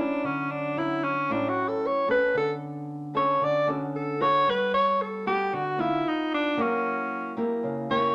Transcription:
0.00 0.72 F#3 medium
0.00 0.72 C#4 medium
0.00 0.27 D4 medium
0.00 0.73 E4 medium
0.24 1.27 D3 medium
0.24 0.52 C#4 medium
0.51 0.80 D4 medium
0.77 1.11 F#3 medium
0.77 1.11 C#4 medium
0.77 1.11 E4 medium
0.77 1.05 E4 medium
1.04 1.34 C#4 medium
1.29 2.32 A2 medium
1.29 2.05 F#3 medium
1.29 2.05 C#4 medium
1.29 1.50 D4 medium
1.29 2.05 E4 medium
1.49 1.70 F#4 medium
1.68 1.88 A4 medium
1.86 2.10 C#5 medium
2.08 3.10 B3 medium
2.08 3.10 C#4 medium
2.08 3.10 A4 medium
2.08 2.34 B4 loud
2.34 3.38 D3 medium
2.34 2.53 A4 medium
3.14 3.63 B3 medium
3.14 3.63 C#4 medium
3.14 3.63 A4 medium
3.14 3.45 C#5 medium
3.41 4.44 D3 medium
3.41 3.69 D5 loud
3.67 4.16 B3 medium
3.67 4.16 C#4 medium
3.67 3.86 F#4 soft
3.67 4.16 A4 medium
3.96 4.23 A4 medium
4.20 5.22 B3 medium
4.20 5.21 F#4 medium
4.20 5.22 A4 medium
4.20 4.51 C#5 loud
4.47 5.50 G3 medium
4.47 4.73 B4 medium
4.74 5.03 C#5 loud
5.01 5.27 A4 medium
5.26 5.74 B3 medium
5.26 5.74 F#4 medium
5.26 5.56 G4 medium
5.26 5.75 A4 medium
5.53 6.02 D3 medium
5.53 5.81 F#4 medium
5.78 6.53 B3 medium
5.78 6.53 D#4 medium
5.78 6.10 E4 medium
5.78 6.54 F4 medium
6.08 6.33 D#4 medium
6.35 6.63 D4 medium
6.57 7.60 F#3 medium
6.57 7.32 A#3 medium
6.57 7.32 E4 soft
6.57 7.33 G4 medium
6.61 7.38 C#4 medium
7.37 7.85 A#3 medium
7.37 7.85 E4 medium
7.37 7.86 G4 medium
7.63 8.14 C#3 medium
7.90 8.14 A#3 medium
7.90 8.14 E4 medium
7.90 8.14 G4 medium
7.90 8.14 C#5 medium

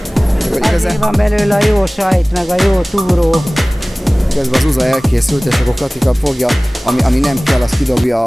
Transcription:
0.05 closed hi-hat medium
0.05 shaker medium
0.16 kick loud
0.16 closed hi-hat medium
0.16 shaker medium
0.30 closed hi-hat soft
0.30 shaker soft
0.41 closed hi-hat medium
0.41 open hi-hat loud
0.54 closed hi-hat medium
0.54 shaker medium
0.65 kick loud
0.65 snare loud
0.65 clap loud
0.65 closed hi-hat medium
0.65 shaker medium
0.79 closed hi-hat soft
0.79 shaker soft
0.90 closed hi-hat medium
0.90 open hi-hat loud
0.90 mid tom medium
1.03 closed hi-hat medium
1.03 high woodblock medium
1.03 shaker medium
1.14 kick loud
1.14 closed hi-hat medium
1.14 ride medium
1.14 shaker medium
1.27 closed hi-hat soft
1.27 shaker soft
1.38 closed hi-hat medium
1.38 open hi-hat loud
1.38 mid tom medium
1.38 ride medium
1.52 closed hi-hat medium
1.52 mid tom medium
1.52 shaker medium
1.62 kick loud
1.62 snare loud
1.62 clap loud
1.62 closed hi-hat medium
1.62 ride medium
1.62 shaker medium
1.76 closed hi-hat soft
1.76 shaker soft
1.87 closed hi-hat medium
1.87 open hi-hat loud
1.87 ride medium
2.00 snare medium
2.00 closed hi-hat medium
2.00 shaker medium
2.12 kick loud
2.12 closed hi-hat medium
2.12 ride medium
2.12 shaker medium
2.25 closed hi-hat soft
2.25 shaker soft
2.36 snare soft
2.36 open hi-hat medium
2.36 open hi-hat loud
2.36 ride medium
2.49 closed hi-hat medium
2.49 shaker medium
2.60 kick loud
2.60 snare loud
2.60 clap loud
2.60 closed hi-hat loud
2.60 closed hi-hat medium
2.60 ride medium
2.60 shaker medium
2.74 snare soft
2.74 closed hi-hat soft
2.74 shaker soft
2.85 closed hi-hat medium
2.85 open hi-hat loud
2.85 ride medium
2.98 closed hi-hat soft
2.98 closed hi-hat medium
2.98 high woodblock medium
2.98 shaker medium
3.09 kick loud
3.09 closed hi-hat medium
3.09 ride medium
3.09 shaker medium
3.22 snare soft
3.22 closed hi-hat soft
3.22 shaker soft
3.33 closed hi-hat medium
3.33 open hi-hat loud
3.33 mid tom medium
3.33 ride medium
3.33 high woodblock medium
3.47 closed hi-hat medium
3.47 mid tom medium
3.47 shaker medium
3.57 kick loud
3.57 snare loud
3.57 clap loud
3.57 closed hi-hat loud
3.57 closed hi-hat medium
3.57 ride medium
3.57 shaker medium
3.71 closed hi-hat soft
3.71 shaker soft
3.82 clap soft
3.82 closed hi-hat medium
3.82 open hi-hat loud
3.82 ride medium
3.96 closed hi-hat medium
3.96 shaker medium
4.07 kick loud
4.07 closed hi-hat medium
4.07 ride medium
4.07 shaker medium
4.20 closed hi-hat soft
4.20 shaker soft
4.31 closed hi-hat medium
4.31 open hi-hat loud
4.31 ride medium
4.44 closed hi-hat medium
4.44 shaker medium
4.55 kick loud
4.55 snare loud
4.55 clap loud
4.55 closed hi-hat medium
4.55 ride medium
4.55 shaker medium
4.69 closed hi-hat soft
4.69 shaker soft
4.80 closed hi-hat medium
4.80 open hi-hat loud
4.80 mid tom medium
4.80 ride medium
4.93 closed hi-hat medium
4.93 high woodblock medium
4.93 shaker medium
5.04 kick loud
5.04 closed hi-hat medium
5.04 ride medium
5.04 shaker medium
5.17 closed hi-hat soft
5.17 shaker soft
5.29 closed hi-hat medium
5.29 open hi-hat loud
5.29 mid tom medium
5.29 ride medium
5.42 closed hi-hat medium
5.42 mid tom medium
5.42 shaker medium
5.53 kick loud
5.53 snare loud
5.53 clap loud
5.53 closed hi-hat medium
5.53 ride medium
5.53 shaker medium
5.66 closed hi-hat soft
5.66 shaker soft
5.77 closed hi-hat medium
5.77 open hi-hat loud
5.77 ride medium
5.91 snare medium
5.91 closed hi-hat medium
5.91 shaker medium
6.02 kick loud
6.02 closed hi-hat medium
6.02 ride medium
6.02 shaker medium
6.15 closed hi-hat soft
6.15 shaker soft
6.26 snare soft
6.26 open hi-hat medium
6.26 open hi-hat loud
6.26 ride medium
6.39 closed hi-hat medium
6.39 shaker medium
6.50 kick loud
6.50 snare loud
6.50 clap loud
6.50 closed hi-hat medium
6.50 ride medium
6.50 shaker medium
6.64 snare soft
6.64 closed hi-hat soft
6.64 shaker soft
6.75 snare loud
6.75 closed hi-hat medium
6.75 open hi-hat loud
6.75 ride medium
6.88 snare loud
6.88 closed hi-hat medium
6.88 high woodblock medium
6.88 shaker medium
6.99 kick loud
6.99 closed hi-hat medium
6.99 ride medium
6.99 shaker medium
7.13 snare soft
7.13 closed hi-hat soft
7.13 shaker soft
7.24 closed hi-hat medium
7.24 open hi-hat loud
7.24 mid tom medium
7.24 ride medium
7.24 high woodblock medium
7.37 closed hi-hat medium
7.37 mid tom medium
7.37 shaker medium
7.48 kick loud
7.48 snare loud
7.48 clap loud
7.48 closed hi-hat medium
7.48 ride medium
7.48 shaker medium
7.61 closed hi-hat soft
7.61 shaker soft
7.72 kick medium
7.72 clap soft
7.72 closed hi-hat medium
7.72 open hi-hat loud
7.72 ride medium
7.86 closed hi-hat medium
7.86 shaker medium
7.97 kick loud
7.97 snare loud
7.97 snare medium
7.97 closed hi-hat medium
7.97 ride medium
7.97 shaker medium

